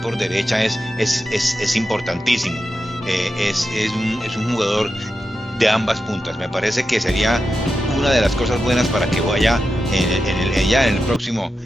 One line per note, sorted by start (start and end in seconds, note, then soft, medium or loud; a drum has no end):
0.00 0.38 C3 soft
0.00 0.67 G3 soft
0.00 0.68 B3 soft
0.08 1.55 C2 soft
0.08 0.63 G5 medium
0.39 0.96 C3 soft
0.66 1.25 G3 soft
0.66 1.21 A5 medium
0.97 1.83 C3 soft
1.26 2.13 G3 soft
1.26 2.10 B5 medium
1.56 2.43 B3 soft
1.85 2.43 C3 soft
2.14 2.43 G3 soft
2.43 3.89 F2 soft
2.43 2.98 E5 medium
2.72 3.28 F3 soft
3.01 3.58 A3 soft
3.01 3.56 D5 soft
3.29 4.16 F3 soft
3.59 4.46 A3 soft
3.63 4.21 C5 medium
3.88 5.35 C4 soft
4.17 4.76 F3 soft
4.17 4.78 E5 medium
4.47 4.76 A3 soft
4.76 6.22 G2 soft
4.76 6.48 F5 medium
5.06 5.62 G3 soft
5.35 5.92 C4 soft
5.64 6.50 G3 soft
5.93 6.80 C4 soft
6.22 7.09 D4 soft
6.51 7.09 G3 soft
6.81 7.09 C4 soft
7.08 9.37 C1 medium
7.08 8.54 C2 medium
7.08 7.68 E4 medium
7.08 kick medium
7.08 snare medium
7.08 crash medium
7.40 7.96 C3 medium
7.52 snare soft
7.66 8.24 G3 soft
7.66 8.22 D4 medium
7.66 snare medium
7.98 8.82 C3 medium
8.23 9.12 G3 soft
8.23 8.54 C4 medium
8.23 kick medium
8.23 snare medium
8.52 8.83 E4 medium
8.52 snare soft
8.69 snare soft
8.82 9.69 C3 soft
8.82 9.40 D4 medium
8.82 snare medium
8.97 snare soft
9.12 9.98 G3 medium
9.12 snare medium
9.40 11.16 C1 medium
9.40 10.86 C2 medium
9.40 10.25 C4 medium
9.40 kick medium
9.40 snare medium
9.70 10.28 C3 soft
9.84 snare soft
9.99 10.56 G3 medium
9.99 snare medium
10.26 11.14 C3 soft
10.26 11.16 C4 medium
10.57 11.16 G3 medium
10.57 kick medium
10.57 snare medium
10.86 snare soft
11.00 snare soft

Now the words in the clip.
por derecha es, es, es importantísimo. Es, es, un, es un jugador de ambas puntas. Me parece que sería una de las cosas buenas para que vaya en, el, ya en el próximo,